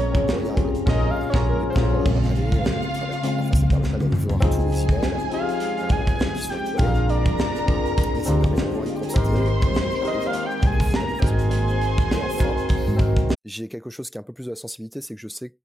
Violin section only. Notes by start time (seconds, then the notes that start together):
Already playing: A#4 A#5
0.86 A#4 A#5
1.33 A#4 A#5
1.76 A#4 A#5
2.06 F4 F5
4.42 G#4 G#5
6.80 A#4 A#5
8.65 C4 C5
8.74 D4 D5
8.81 D#4 D#5
8.87 F4 F5
8.95 G4 G5
9.03 G#4 G#5
9.10 A#4 A#5
9.15 C5 C6
11.22 C5 C6